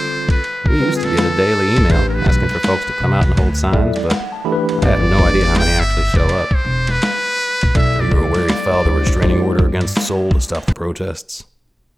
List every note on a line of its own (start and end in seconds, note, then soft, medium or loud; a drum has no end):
0.00 0.38 D3 medium
0.00 0.38 G3 medium
0.00 0.38 C4 medium
0.00 0.38 F4 medium
0.00 0.42 A4 medium
0.00 0.30 C5 loud
0.29 0.69 B4 medium
0.29 kick medium
0.29 ride medium
0.44 ride medium
0.66 0.95 A#4 medium
0.66 kick medium
0.80 1.35 D3 medium
0.80 1.35 G3 medium
0.80 1.35 C4 medium
0.80 0.89 E4 medium
0.80 1.36 B4 medium
0.87 1.39 F4 medium
0.96 1.06 G#4 medium
1.03 1.93 A4 loud
1.03 snare soft
1.03 ride medium
1.17 snare loud
1.17 hi-hat pedal soft
1.17 ride medium
1.76 kick medium
1.76 ride medium
1.89 2.20 A1 loud
1.89 2.44 E3 medium
1.89 2.45 A3 medium
1.89 2.45 D4 medium
1.89 2.45 G4 medium
1.89 2.45 B4 medium
1.89 2.08 C5 loud
1.89 kick loud
1.89 ride medium
2.09 2.16 A#4 medium
2.14 2.27 B4 medium
2.26 2.45 B1 medium
2.26 3.70 B4 medium
2.26 kick loud
2.49 snare soft
2.49 ride soft
2.63 snare loud
2.63 hi-hat pedal soft
2.63 ride medium
2.86 muted upright bass stroke soft
3.00 3.30 C2 medium
3.21 kick loud
3.21 ride medium
3.37 3.67 D2 medium
3.37 kick medium
3.37 ride medium
3.72 4.03 E2 medium
3.72 4.01 F#3 medium
3.72 4.01 B3 medium
3.72 4.01 E4 medium
3.72 4.01 A4 medium
3.72 3.94 D5 medium
3.72 3.94 E5 medium
3.72 kick loud
3.96 4.08 D5 medium
3.96 snare soft
3.96 ride medium
4.09 4.31 F#5 medium
4.09 snare loud
4.09 hi-hat pedal medium
4.09 ride medium
4.32 4.45 A5 medium
4.45 5.00 E3 medium
4.45 5.01 A3 medium
4.45 5.01 D4 medium
4.45 5.01 G4 medium
4.45 4.54 A4 medium
4.45 4.79 B5 medium
4.52 5.04 B4 loud
4.69 ride medium
4.82 6.11 G1 loud
4.82 5.60 D5 loud
4.82 kick loud
4.82 ride medium
5.18 5.65 E3 medium
5.18 5.65 A3 medium
5.18 5.65 D4 medium
5.18 5.65 G4 medium
5.18 5.65 B4 medium
5.18 kick medium
5.41 snare soft
5.41 ride medium
5.55 5.81 G5 loud
5.55 snare loud
5.55 hi-hat pedal medium
5.55 ride medium
5.80 6.18 E5 loud
6.14 6.26 F1 medium
6.14 6.56 D5 medium
6.14 kick medium
6.14 ride medium
6.29 ride medium
6.51 6.92 C5 medium
6.51 muted upright bass stroke soft
6.51 kick medium
6.65 6.95 E1 medium
6.87 7.76 B4 loud
6.87 snare soft
6.87 ride medium
7.02 snare loud
7.02 hi-hat pedal soft
7.02 ride medium
7.61 7.74 A#1 medium
7.61 kick loud
7.61 ride medium
7.74 8.06 B1 loud
7.74 8.79 F#3 medium
7.74 8.79 B3 medium
7.74 8.80 E4 medium
7.74 8.80 A4 medium
7.74 8.80 D5 medium
7.74 8.02 E5 loud
7.74 kick loud
7.74 ride medium
8.00 8.13 D5 medium
8.11 8.31 C#2 medium
8.11 9.55 D5 medium
8.11 kick medium
8.34 snare soft
8.34 ride medium
8.48 snare loud
8.48 hi-hat pedal soft
8.48 ride medium
8.72 muted upright bass stroke soft
8.72 snare soft
8.85 9.15 D2 loud
8.85 9.13 G#3 medium
8.85 9.13 D4 medium
8.85 9.14 E4 medium
8.85 9.14 G4 medium
8.85 9.14 C5 medium
9.07 kick loud
9.07 ride medium
9.21 9.53 E2 medium
9.21 9.67 G#3 medium
9.21 9.67 D4 medium
9.21 9.67 E4 medium
9.21 9.68 G4 medium
9.21 9.68 C5 medium
9.21 kick medium
9.21 ride medium
9.59 9.89 G2 medium
9.59 kick loud
9.81 ride medium
9.96 snare loud
9.96 hi-hat pedal soft
9.96 ride medium
10.31 kick loud
10.55 ride medium
10.68 10.72 A1 loud
10.68 kick loud
10.68 ride medium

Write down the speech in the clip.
We used to get a daily email asking for folks to come out and hold signs, but I have no idea how many actually show up. Are you aware he filed a restraining order against Soul to stop the protests?